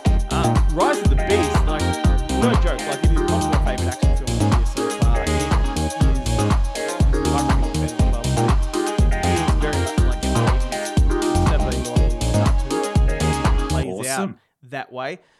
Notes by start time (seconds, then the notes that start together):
0.05 F2 G#3 D#4 F4 G4 G5, kick, closed hi-hat, shaker
0.19 shaker
0.31 C2, open hi-hat
0.43 A#2 G#3 D#4 F4 G4, closed hi-hat, shaker
0.56 kick, clap, closed hi-hat, shaker
0.69 shaker
0.80 G#3 D#4 F4 G4, open hi-hat
0.93 G#3 G#4, closed hi-hat, shaker
1.05 D#2 G#3 G#4, kick, closed hi-hat, shaker
1.17 F2 G#3 D#4 F4 G4, shaker
1.29 F2 G#3 D#4 F4 G4 G#4, open hi-hat
1.43 D#2, closed hi-hat, shaker
1.55 D#2, kick, clap, closed hi-hat, shaker
1.67 G#3 D#4 F4 G4, shaker
1.79 F2 A#3 A#4, open hi-hat
1.93 shaker
2.04 F2 G#3 D#4 F4 G4, kick, closed hi-hat, shaker
2.18 C2, shaker
2.29 C2, open hi-hat
2.41 A#2 G#3 C4 D#4 F4 G4 C5, closed hi-hat, shaker
2.54 kick, clap, closed hi-hat, shaker
2.67 closed hi-hat, shaker
2.78 G#3 D#4 F4 G4, open hi-hat
2.92 closed hi-hat, shaker
3.03 D#2, kick, closed hi-hat, shaker
3.16 F2 G#3 D#4 F4 G4, shaker
3.28 F2 G#3 D#4 F4 G4, open hi-hat
3.41 D#2, closed hi-hat, shaker
3.53 D#2, kick, clap, closed hi-hat, shaker
3.65 G#3 D#4 F4 G4, shaker
3.78 F2, open hi-hat
3.92 shaker
4.02 D#2 A#3 C#4 D#4 G#4 C#5 G#5, kick, closed hi-hat, shaker
4.16 shaker
4.27 A#1, open hi-hat, ride
4.40 G#2 A#3 C#4 D#4 G#4, closed hi-hat, shaker
4.52 kick, clap, closed hi-hat, shaker
4.66 shaker
4.77 A#3 C#4 D#4 G#4, open hi-hat, ride
4.90 G#3 G#4, closed hi-hat, shaker
5.02 C#2 G#3 G#4, kick, closed hi-hat, shaker
5.14 D#2 A#3 C#4 D#4 G#4, shaker
5.26 D#2 G#3 A#3 C#4 D#4 G#4, open hi-hat, ride
5.39 C#2, closed hi-hat, shaker
5.51 C#2 G#3 G#4, kick, clap, closed hi-hat, shaker
5.64 A#3 C#4 D#4 G#4, shaker
5.76 D#2, open hi-hat, ride
5.90 shaker
6.00 D#2 A#3 C#4 D#4 G#4, kick, closed hi-hat, shaker
6.14 A#1, shaker
6.26 A#1, open hi-hat, ride
6.38 G#2 A#3 C#4 D#4 G#4, closed hi-hat, shaker
6.50 kick, clap, closed hi-hat, shaker
6.64 shaker
6.75 A#3 C#4 D#4 G#4, open hi-hat, ride
6.88 F3 F4, closed hi-hat, shaker
7.00 C#2 F3 F4, kick, closed hi-hat, shaker
7.12 D#2 A#3 C#4 D#4 G#4, shaker
7.24 D#2 A#3 C#4 D#4 G#4, open hi-hat, ride
7.38 C#2, closed hi-hat, shaker
7.49 C#2, kick, clap, closed hi-hat, shaker
7.62 A#3 C#4 D#4 G#4, shaker
7.74 D#2, open hi-hat, ride
7.88 shaker
7.99 F2 G#3 D#4 F4 G4 G5, kick, closed hi-hat, shaker
8.13 shaker
8.24 C2, open hi-hat, ride
8.36 A#2 G#3 D#4 F4 G4, closed hi-hat, shaker
8.49 kick, clap, closed hi-hat, shaker
8.63 shaker
8.73 G#3 D#4 F4 G4, open hi-hat, ride
8.86 G#3 G#4, closed hi-hat, shaker
8.98 D#2 G#3 G#4, kick, closed hi-hat, shaker
9.11 F2 G#3 D#4 F4 G4, shaker
9.23 F2 G#3 D#4 F4 G4 G#4, open hi-hat, ride
9.36 D#2, closed hi-hat, shaker
9.48 D#2, kick, clap, closed hi-hat, shaker
9.61 G#3 D#4 F4 G4, shaker
9.73 F2 A#3 A#4, open hi-hat, ride
9.87 shaker
9.97 F2 G#3 D#4 F4 G4, kick, closed hi-hat, shaker
10.11 C2, shaker
10.22 C2, open hi-hat, ride
10.35 A#2 G#3 C4 D#4 F4 G4 C5, closed hi-hat, shaker
10.47 kick, clap, closed hi-hat, shaker
10.60 closed hi-hat, shaker
10.71 G#3 D#4 F4 G4, open hi-hat, ride
10.85 closed hi-hat, shaker
10.97 D#2, kick, closed hi-hat, shaker
11.10 G#3 D#4 F4 G4, shaker
11.21 G#3 D#4 F4 G4, open hi-hat, ride
11.34 F1, closed hi-hat, shaker
11.46 C2, kick, clap, closed hi-hat, shaker
11.59 G#3 D#4 F4 G4, closed hi-hat, shaker
11.72 open hi-hat, ride
11.85 closed hi-hat, shaker
11.95 D#2 A#3 C#4 D#4 G#4 C#5 G#5, kick, closed hi-hat, shaker
12.10 shaker
12.21 A#1, open hi-hat, ride
12.33 G#2 A#3 C#4 D#4 G#4, closed hi-hat, shaker
12.46 kick, clap, closed hi-hat, shaker
12.59 shaker
12.70 A#3 C#4 D#4 G#4, open hi-hat, ride
12.83 G#3 G#4, closed hi-hat, shaker
12.95 C#2 G#3 G#4, kick, closed hi-hat, shaker
13.08 D#2 A#3 C#4 D#4 G#4, shaker
13.20 D#2 G#3 A#3 C#4 D#4 G#4, open hi-hat, ride
13.33 closed hi-hat, shaker
13.45 C#2 G#3 G#4, kick, clap, closed hi-hat, shaker
13.57 A#3 C#4 D#4 G#4, shaker
13.70 D#2, open hi-hat, ride